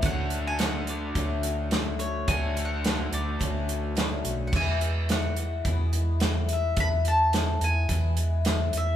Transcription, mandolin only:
\new Staff \with { instrumentName = "Mandolin" } { \time 4/4 \key e \mixolydian \tempo 4 = 107 fis''8. gis''16 fis''8 d''4 r4 cis''8 | \tuplet 3/2 { gis''4 fis''8~ } fis''16. r32 d''2 r16. fis''32 | gis''4 fis''2~ fis''8 e''8 | b''8 a''4 gis''2 e''8 | }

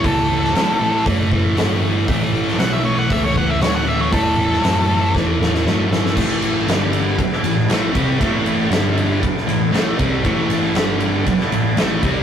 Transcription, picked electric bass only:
\new Staff \with { instrumentName = "Picked electric bass" } { \clef bass \time 4/4 \key g \lydian \tempo 4 = 118 cis,4 a,,4 fis,,4 g,,4 | a,,4 b,,4 cis,4 d,4 | e,4 fis,4 e,4 g,4 | a,,4 g,,4 r8 a,,8 a,,8 c,8 |
a,,4 g,,4 r8 a,,8 a,,8 c,8 | a,,4 g,,4 r8 a,,8 a,,8 c,8 | }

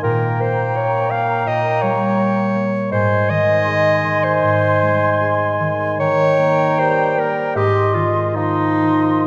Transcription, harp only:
\new Staff \with { instrumentName = "Harp" } { \clef bass \time 4/4 \key aes \major \tempo 4 = 78 bes,8 bes8 des''8 bes8 bes,8 g8 des''8 bes8 | aes,8 ees8 aes'8 ees8 aes,8 aes8 aes'8 ees8 | ees8 bes8 bes'8 bes8 aes,8 ees8 aes'8 ees8 | }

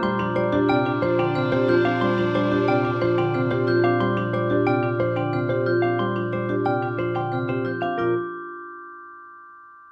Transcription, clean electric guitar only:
\new Staff \with { instrumentName = "Clean electric guitar" } { \time 6/4 \key c \dorian \tempo 4 = 181 c'''8 r8 c''8 r8 g''8 r8 c''8 g''8 r8 c''8 r8 f''8 | c'''8 r8 c''8 r8 g''8 r8 c''8 g''8 r8 c''8 r8 f''8 | c'''8 r8 c''8 r8 g''8 r8 c''8 g''8 r8 c''8 r8 f''8 | c'''8 r8 c''8 r8 g''8 r8 c''8 g''8 r8 c''8 r8 f''8 |
bes'8 r1 r4. | }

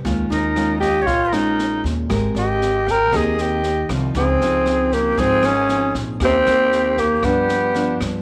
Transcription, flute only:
\new Staff \with { instrumentName = "Flute" } { \time 4/4 \key ees \mixolydian \tempo 4 = 117 r8 bes'4 ees''8 des''8 bes'4 r8 | r8 ees''4 g''8 ees''8 ees''4 r8 | aes'4. g'8 aes'8 aes'4 r8 | g'4. g'8 g'4. r8 | }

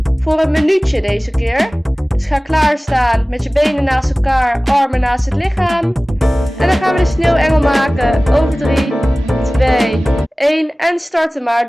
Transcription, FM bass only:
\new Staff \with { instrumentName = "FM bass" } { \clef bass \time 4/4 \key c \mixolydian \tempo 4 = 117 c,8. d,8 r16 c,8 bes,,8 c,8 r16 e,16 c,16 d,16 | g,,8. c,8 r16 bes,,8 g,,8 bes,,8 r16 d,16 c,16 d,16 | g,,8. bes,,8 r16 g,,8 r16 g,16 r16 g,16 r16 bes,16 bes,,16 g,,16 | c,8. d,8 r16 c,8 bes,,8 c,8 r16 e,16 f,,16 g,,16 |
c,8. d,8 r16 c,8 bes,,8 c,8 r16 e,16 c,16 d,16 | }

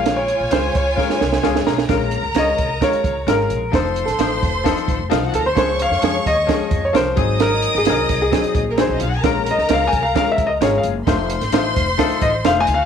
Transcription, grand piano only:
\new Staff \with { instrumentName = "Grand piano" } { \time 4/4 \key bes \minor \tempo 4 = 131 f''16 des''8. c''8 des''2 r8 | r4 ees''4 des''4 bes'4 | \tuplet 3/2 { c''4 a'8~ } a'4~ a'16 r4 r16 a'16 c''16 | c''8 f''4 ees''4~ ees''16 des''16 c''4 |
bes'8. aes'16 bes'8. aes'4~ aes'16 c''8 r8 | r8 ees''8 \tuplet 3/2 { f''8 aes''8 f''8 f''8 e''8 ees''8 des''8 f''8. r16 } | r2 r8 ees''8 \tuplet 3/2 { f''8 aes''8 f''8 } | }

